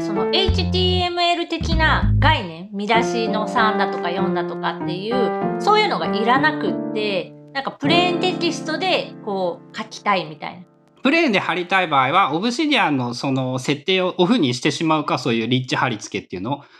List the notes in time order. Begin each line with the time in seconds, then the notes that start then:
Already playing: E3 C4 E4
0.16 A3 A4
0.48 F2
1.61 D#2
1.72 A#1
2.02 G#1
2.94 F3 F4
3.26 G3 D4 F4
3.57 G3 G4
4.18 F3 F4
4.80 D#3 D#4
5.11 G3 G4
5.41 F3 A3 A#3 F4
6.04 G3 G4
6.35 D3 D4
6.66 A3 A#3 D4 E4
7.84 D3 F3
7.90 A3 C4
7.96 E4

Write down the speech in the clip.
その HTML 的な概念、見出しの3だとか4だとかっていう、そういうのがいらなくって、なんかプレーンテキストでこう書きたいみたいな。プレーンで貼りたい場合は、オブシディアンのその設定をオフにしてしまうか、そういうリッチ貼り付けっていうの。